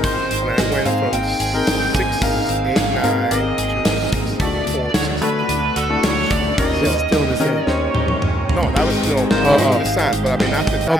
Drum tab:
CC |----------------|----------------|----------------|----------------|
HH |x-x-xxx-x-x-x-x-|x-x-x-x-x-x-x-x-|x-x-x-x-x-x-x-x-|x-x-x-x---------|
SD |----o-------o---|----o-------o---|----o-------o---|----o---o-------|
T1 |----------------|----------------|----------------|----------oo----|
T2 |----------------|----------------|----------------|------------o---|
FT |----------------|----------------|----------------|--------------oo|
BD |o-------------o-|o-------------o-|o-------------o-|o---------------|

CC |x---------------|
HH |-xxx-xxxxxxx-xxx|
SD |----o-------o---|
T1 |----------------|
T2 |----------------|
FT |----------------|
BD |o-------------o-|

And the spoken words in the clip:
and I went from six eight nine to six four six three. Shit. this is still in the sand. No, that was no. I Oh, was oh. in the sand, but I mean after that.